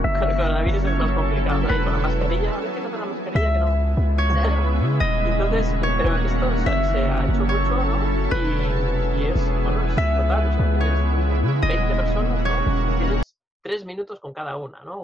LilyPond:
<<
  \new Staff \with { instrumentName = "Harp" } { \time 4/4 \key cis \minor \tempo 4 = 145 e''4 r4 cis''2 | b'4 r2. | e''4 r4 cis''2 | dis''4 r4 cis''2 |
e''4 r4 cis''2 | b'4 r2. | e''4 r4 cis''2 | dis''4 r4 cis''2 | }
  \new Staff \with { instrumentName = "Ambient pad" } { \time 4/4 \key cis \minor << { <fis e' a'>1 | r1 | <cis b e'>1 | <dis cis' fis'>1 |
<fis e' a'>1 | <e gis'>1 | <cis e'>1 | <dis cis' fis'>1 | } \\ { cis'1~ | cis'2 r2 | gis1 | ais1 |
r1 | b1 | gis1 | ais1 | } >> }
  \new Staff \with { instrumentName = "808-style bass" } { \clef bass \time 4/4 \key cis \minor fis,,4. fis,,2~ fis,,8 | e,,2 r2 | cis,4. cis,2 cis8 | dis,,2~ dis,,8 dis,,4. |
fis,,4. fis,,2~ fis,,8 | e,,2~ e,,8 e,,4. | cis,4. cis,2 cis8 | dis,,2~ dis,,8 dis,,4. | }
>>